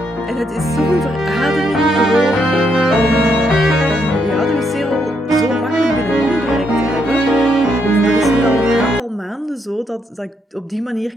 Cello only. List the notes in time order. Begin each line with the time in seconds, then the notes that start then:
Already playing: F3
0.58 G3
1.17 G3
1.75 G3
2.34 F3
2.92 E3
3.49 D#3
4.09 D#3
5.29 D#4
5.50 B3
5.69 E4
5.90 D#4
6.08 C#4
6.27 B3
6.47 C#4
6.68 A#3
6.88 B3
7.06 C#4
7.64 B3
7.84 G#3
8.03 D#4
8.23 C#4
8.42 C4
8.61 A#3
8.80 B3